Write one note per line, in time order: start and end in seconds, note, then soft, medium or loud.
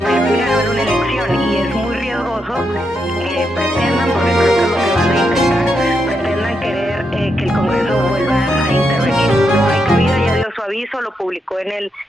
0.04 0.43 F2 loud
0.04 0.19 F3 loud
0.04 0.15 G#3 medium
0.04 0.43 C4 loud
0.04 0.45 F4 loud
0.04 0.19 G#4 loud
0.04 0.15 G#4 loud
0.04 0.14 G#4 loud
0.04 0.43 G#4 loud
0.04 0.19 C5 loud
0.04 0.27 F5 loud
0.04 0.26 G#5 loud
0.25 0.45 A#3 loud
0.25 0.46 A#4 loud
0.25 0.46 G5 loud
0.25 0.46 A#5 loud
0.45 0.87 G#1 loud
0.45 0.59 C4 loud
0.45 0.87 C4 medium
0.45 0.86 G#4 loud
0.45 0.87 G#4 medium
0.45 0.54 C5 loud
0.45 0.60 C5 loud
0.45 0.55 G#5 loud
0.45 0.77 C6 loud
0.77 0.82 C#4 loud
0.77 0.81 C#5 loud
0.77 0.82 C#5 loud
0.77 0.87 A#5 medium
0.77 0.82 C#6 loud
0.86 1.29 A#1 medium
0.86 1.01 F3 medium
0.86 1.28 C#4 medium
0.86 1.02 D#4 loud
0.86 1.01 F4 medium
0.86 1.28 F4 medium
0.86 1.28 G4 medium
0.86 1.01 C#5 medium
0.86 0.94 D#5 loud
0.86 1.02 D#5 loud
0.86 1.16 C6 loud
0.86 0.95 D#6 loud
1.17 1.28 C#4 medium
1.17 1.22 C#5 medium
1.17 1.23 C#5 medium
1.17 1.22 A#5 medium
1.17 1.24 C#6 loud
1.27 2.11 C2 medium
1.27 1.88 C3 loud
1.27 1.43 F3 medium
1.27 1.70 G#3 medium
1.27 1.70 C#4 loud
1.27 2.33 F4 medium
1.27 1.43 F4 medium
1.27 1.71 F4 medium
1.27 1.44 G#4 medium
1.27 1.70 C#5 loud
1.27 1.73 C#5 loud
1.27 1.73 A#5 loud
1.27 1.70 C#6 loud
1.71 1.91 G#3 medium
1.71 2.33 C4 medium
1.71 2.34 C5 medium
1.71 2.34 G#5 medium
1.71 2.34 C6 medium
1.92 2.13 A#3 medium
2.12 2.33 C2 medium
2.12 2.28 G3 medium
2.12 2.21 C4 medium
2.12 2.27 E4 medium
2.12 2.27 C5 medium
2.34 2.42 A#3 medium
2.53 2.91 F2 medium
2.53 2.64 F3 medium
2.53 2.63 G#3 medium
2.53 2.64 F4 medium
2.53 2.93 G#4 medium
2.53 2.74 G#4 loud
2.53 2.64 C5 medium
2.53 2.59 F5 loud
2.53 2.63 G#5 loud
2.65 2.75 G#3 medium
2.65 2.75 G#4 medium
2.74 2.86 F3 medium
2.74 2.84 G#3 medium
2.74 2.84 A#3 medium
2.74 2.86 F4 medium
2.74 2.85 F4 medium
2.74 2.96 A#4 medium
2.74 2.97 A#4 medium
2.74 2.85 C5 medium
2.74 2.81 G5 medium
2.74 2.95 A#5 loud
2.86 2.96 G#3 medium
2.86 2.96 G#4 medium
2.95 3.32 F2 medium
2.95 3.05 F3 medium
2.95 3.05 G#3 medium
2.95 3.25 C4 loud
2.95 3.35 F4 medium
2.95 3.05 F4 medium
2.95 3.05 C5 medium
2.95 3.26 C5 loud
2.95 3.27 C5 medium
2.95 3.03 G#5 medium
2.95 3.27 C6 loud
3.06 3.16 G#3 medium
3.06 3.16 G#4 medium
3.16 3.26 F3 medium
3.16 3.25 G#3 medium
3.16 3.25 F4 medium
3.16 3.26 F4 medium
3.16 3.26 C5 medium
3.25 3.36 G#3 medium
3.25 3.36 C#4 medium
3.25 3.36 G#4 medium
3.25 3.38 C#5 loud
3.25 3.37 C#5 medium
3.25 3.31 A#5 medium
3.25 3.37 C#6 medium
3.35 3.72 F2 medium
3.35 3.45 F3 medium
3.35 3.45 G#3 medium
3.35 3.45 C4 loud
3.35 3.45 F4 medium
3.35 3.75 G#4 medium
3.35 3.44 C5 loud
3.35 3.58 C5 loud
3.35 3.46 C5 medium
3.35 3.43 G#5 loud
3.35 3.45 C6 loud
3.46 3.56 G#3 medium
3.46 3.56 G#4 medium
3.54 3.66 F3 medium
3.54 3.65 G#3 medium
3.54 3.76 D#4 loud
3.54 3.64 F4 medium
3.54 3.67 F4 medium
3.54 3.66 C5 medium
3.54 3.76 D#5 loud
3.54 3.78 D#5 loud
3.54 3.77 C6 loud
3.54 3.77 D#6 loud
3.67 3.77 G#3 medium
3.67 3.77 G#4 medium
3.75 4.32 F2 loud
3.75 4.12 F2 loud
3.75 3.84 F3 medium
3.75 3.86 A#3 medium
3.75 4.07 C#4 medium
3.75 3.84 F4 medium
3.75 3.86 F4 medium
3.75 4.15 A#4 loud
3.75 4.06 C#5 loud
3.75 4.08 C#5 loud
3.75 3.86 C#5 medium
3.75 4.06 A#5 loud
3.75 4.07 C#6 loud
3.86 3.96 C#4 medium
3.86 3.96 A#4 medium
3.95 4.05 F3 medium
3.95 4.06 A#3 medium
3.95 4.04 F4 medium
3.95 4.06 F4 medium
3.95 4.06 C#5 medium
4.06 4.16 C4 loud
4.06 4.16 C#4 medium
4.06 4.16 A#4 medium
4.06 4.16 C5 loud
4.06 4.16 G#5 loud
4.06 4.12 C6 loud
4.15 4.52 F2 loud
4.15 4.25 F3 loud
4.15 4.25 A#3 medium
4.15 4.76 A#3 loud
4.15 4.24 F4 loud
4.15 4.25 F4 medium
4.15 4.56 G4 loud
4.15 4.74 A#4 loud
4.15 4.78 A#4 loud
4.15 4.25 C#5 medium
4.15 4.76 F5 loud
4.15 4.75 A#5 loud
4.25 4.36 C#4 medium
4.25 4.36 A#4 medium
4.34 4.45 F3 medium
4.34 4.46 A#3 medium
4.34 4.44 F4 loud
4.34 4.46 F4 medium
4.34 4.46 C#5 medium
4.46 4.56 C#4 medium
4.46 4.56 A#4 medium
4.56 4.91 F2 loud
4.56 4.65 F3 loud
4.56 4.65 A#3 medium
4.56 4.96 F4 loud
4.56 4.65 F4 medium
4.56 4.66 F4 medium
4.56 4.65 C#5 loud
4.66 4.76 C#4 medium
4.66 4.76 A#4 medium
4.75 4.85 F3 loud
4.75 4.95 G3 loud
4.75 4.86 A#3 medium
4.75 4.84 F4 medium
4.75 4.86 F4 medium
4.75 4.95 G4 loud
4.75 4.85 C#5 loud
4.75 4.96 D#5 loud
4.75 4.96 G5 loud
4.86 4.96 C#4 loud
4.86 4.96 A#4 medium
4.95 5.33 F2 loud
4.95 5.32 F3 loud
4.95 5.15 G#3 loud
4.95 5.32 C4 loud
4.95 5.32 F4 loud
4.95 5.33 F4 loud
4.95 5.35 G#4 loud
4.95 5.05 G#4 loud
4.95 5.16 G#4 loud
4.95 5.36 C5 loud
4.95 5.03 F5 loud
4.95 5.05 G#5 loud
5.15 5.35 A#3 loud
5.15 5.24 A#4 loud
5.15 5.36 A#4 loud
5.15 5.23 G5 loud
5.15 5.24 A#5 loud
5.34 5.75 A#1 loud
5.34 5.75 F3 loud
5.34 5.49 C4 loud
5.34 5.76 C#4 loud
5.34 5.75 F4 loud
5.34 5.77 F4 loud
5.34 5.75 F4 loud
5.34 5.49 C5 loud
5.34 5.45 C5 loud
5.34 5.76 C#5 loud
5.34 5.68 G#5 loud
5.34 5.45 C6 loud
5.64 5.69 C#4 loud
5.64 5.71 C#5 loud
5.64 5.77 C#5 loud
5.64 5.77 A#5 loud
5.64 5.71 C#6 loud
5.74 6.19 C2 medium
5.74 6.20 G3 medium
5.74 6.06 C4 loud
5.74 6.18 C4 medium
5.74 6.19 E4 medium
5.74 6.18 E4 loud
5.74 6.18 E4 medium
5.74 6.17 C5 medium
5.74 5.90 C5 loud
5.74 6.07 C5 loud
5.74 6.07 G5 loud
5.74 6.08 C6 loud
6.06 6.15 G3 medium
6.06 6.13 G4 medium
6.06 6.17 G4 medium
6.06 6.21 E5 medium
6.10 6.14 G5 medium
6.16 7.26 F2 medium
6.16 6.25 F2 soft
6.16 6.60 G3 medium
6.16 6.60 G#3 medium
6.16 6.61 C4 medium
6.16 6.60 F4 medium
6.16 7.23 F4 medium
6.16 6.61 F4 medium
6.16 6.61 G4 medium
6.16 6.64 G4 medium
6.16 6.60 C5 medium
6.16 6.63 D#5 medium
6.16 6.61 G5 medium
6.26 6.34 F2 soft
6.35 6.42 F2 soft
6.43 6.49 F2 medium
6.51 6.58 F2 medium
6.60 6.66 F2 medium
6.60 7.04 F3 medium
6.60 7.24 G#3 medium
6.60 7.25 C4 medium
6.60 6.71 F4 medium
6.60 7.25 F4 medium
6.60 7.05 F4 medium
6.60 7.24 C5 medium
6.60 7.04 C5 medium
6.60 7.05 F5 medium
6.67 6.73 F2 medium
6.74 6.80 F2 medium
6.82 6.88 F2 medium
6.82 7.03 G#4 medium
6.89 6.96 F2 medium
6.97 7.04 F2 medium
7.03 7.11 F2 medium
7.03 7.13 G4 medium
7.13 7.20 F2 medium
7.21 7.28 F2 loud
7.26 7.35 F2 loud
7.26 7.47 F4 medium
7.36 7.44 F2 loud
7.46 7.66 G#1 loud
7.46 8.05 F2 loud
7.46 7.66 G#2 loud
7.46 7.66 G#3 medium
7.46 7.66 G#3 loud
7.46 7.85 C4 medium
7.46 7.54 G#4 medium
7.46 7.66 G#4 medium
7.46 7.68 G#4 medium
7.46 7.66 G#5 medium
7.46 7.56 G#5 loud
7.67 7.76 A#1 medium
7.67 7.76 A#2 medium
7.67 7.87 A#3 loud
7.67 7.88 A#3 medium
7.67 7.89 A#4 medium
7.67 7.90 A#4 loud
7.67 7.88 A#4 medium
7.67 7.87 A#5 medium
7.67 7.88 A#5 medium
7.87 8.18 C2 loud
7.87 8.18 C3 loud
7.87 8.28 G#3 medium
7.87 8.19 C4 loud
7.87 7.96 C4 medium
7.87 8.19 C5 medium
7.87 8.21 C5 loud
7.87 8.18 C5 loud
7.87 8.18 C6 loud
7.87 8.18 C6 medium
8.16 8.22 C#3 loud
8.16 8.28 C#4 medium
8.16 8.23 C#4 medium
8.16 8.27 C#5 medium
8.16 8.23 C#5 medium
8.16 8.31 C#5 medium
8.16 8.29 C#6 medium
8.21 8.30 C#6 medium
8.26 8.49 C2 medium
8.26 8.49 C3 loud
8.26 8.47 C4 loud
8.26 8.70 C4 loud
8.26 8.37 C4 loud
8.26 8.50 C5 medium
8.26 8.48 C5 loud
8.26 8.49 C5 loud
8.26 8.47 C6 loud
8.26 8.49 C6 loud
8.47 8.69 D#2 loud
8.47 8.69 D#3 loud
8.47 8.68 D#4 loud
8.47 8.57 D#4 loud
8.47 8.68 D#5 loud
8.47 8.72 D#5 loud
8.47 8.71 D#5 loud
8.47 8.54 D#6 loud
8.47 8.69 D#6 loud
8.68 8.99 C#2 loud
8.68 9.24 F2 loud
8.68 8.99 C#3 loud
8.68 9.08 A#3 loud
8.68 8.98 C#4 medium
8.68 8.98 C#4 loud
8.68 8.98 C#5 medium
8.68 8.98 C#5 loud
8.68 8.99 C#6 loud
8.68 8.98 C#6 medium
8.98 9.08 C3 loud
8.98 9.09 C4 loud
8.98 9.08 C5 loud
8.98 9.10 C5 loud
8.98 9.09 C5 loud
8.98 9.10 C6 loud
8.98 9.04 C6 loud
9.08 9.29 A#1 loud
9.08 9.28 A#2 loud
9.08 9.28 A#3 loud
9.08 9.47 C#4 loud
9.08 9.28 A#4 loud
9.08 9.31 A#4 loud
9.08 9.31 A#5 loud
9.08 9.29 A#5 loud
9.27 9.48 G1 loud
9.27 9.48 G2 loud
9.27 9.48 G3 loud
9.27 9.48 G4 loud
9.27 9.49 G4 loud
9.27 9.50 G4 loud
9.27 9.48 G5 loud
9.27 9.37 G5 loud
9.47 9.67 G#1 loud
9.47 9.67 G#2 loud
9.47 9.56 G#3 loud
9.47 9.87 C#4 loud
9.47 9.68 G#4 loud
9.47 9.67 G#4 loud
9.47 9.69 G#4 loud
9.47 9.70 G#5 loud
9.47 9.56 G#5 loud
9.66 9.87 G1 loud
9.66 9.87 G2 loud
9.66 9.87 G3 loud
9.66 9.76 G3 loud
9.66 9.85 G4 loud
9.66 9.87 G4 loud
9.66 9.90 G5 loud
9.66 9.76 G5 loud
9.86 10.20 F1 loud
9.86 10.20 F2 loud
9.86 10.43 F2 loud
9.86 10.44 G#3 medium
9.86 10.06 G#3 loud
9.86 10.44 C4 loud
9.86 10.44 F4 medium
9.86 10.06 F4 loud
9.86 9.95 G#4 loud
9.86 10.07 G#4 loud
9.86 10.44 C5 medium
9.86 10.09 G#5 loud
9.86 9.96 G#5 loud
10.05 10.28 A#4 loud
10.05 10.27 A#4 loud
10.05 10.28 A#5 loud
10.05 10.16 A#5 loud
10.26 10.44 C5 loud
10.26 10.44 C6 loud
10.26 10.36 C6 loud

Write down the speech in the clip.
pero él ganó en una elección y es muy riesgoso eh, pretendan, porque creo que es lo que van a intentar, pretendan querer eh, que el Congreso vuelva a intervenir. No hay cabida, ya dio su aviso, lo publicó en el